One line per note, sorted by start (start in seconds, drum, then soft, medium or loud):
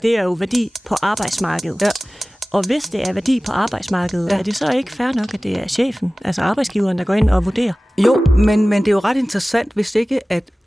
0.55 closed hi-hat medium
0.76 closed hi-hat medium
0.97 closed hi-hat medium
1.17 closed hi-hat medium
1.23 closed hi-hat medium
1.28 closed hi-hat medium
1.33 closed hi-hat medium
1.38 closed hi-hat medium
1.59 closed hi-hat medium
1.80 closed hi-hat soft
1.85 closed hi-hat medium
1.90 closed hi-hat medium
1.95 closed hi-hat medium
2.01 closed hi-hat medium
2.21 closed hi-hat medium
2.42 closed hi-hat medium
2.64 closed hi-hat medium
2.84 closed hi-hat medium
3.05 closed hi-hat medium
3.26 closed hi-hat medium
3.46 closed hi-hat medium
3.68 closed hi-hat medium
3.88 closed hi-hat medium
4.09 closed hi-hat medium
4.30 closed hi-hat medium
4.51 closed hi-hat medium
4.56 closed hi-hat medium
4.61 closed hi-hat medium
4.66 closed hi-hat medium
4.72 closed hi-hat medium
4.92 closed hi-hat medium
5.13 closed hi-hat medium
5.18 closed hi-hat medium
5.24 closed hi-hat medium
5.29 closed hi-hat medium
5.34 closed hi-hat medium
5.55 closed hi-hat medium
5.76 closed hi-hat medium
5.97 closed hi-hat medium
6.17 closed hi-hat medium
6.38 closed hi-hat medium
6.43 closed hi-hat medium
6.49 closed hi-hat medium
6.54 closed hi-hat soft
6.59 closed hi-hat soft
6.69 closed hi-hat medium
6.79 closed hi-hat medium
7.01 closed hi-hat medium
7.21 kick loud
7.21 crash medium
8.05 snare medium
8.15 snare medium
8.26 kick medium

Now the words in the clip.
det er jo værdi på arbejdsmarkedet. Ja. Og hvis det er værdi på arbejdsmarkedet, ja. er det så ikke fair nok, at det er chefen, altså arbejdsgiveren, der går ind og vurderer? Jo, men, men det er jo ret interessant, hvis ikke at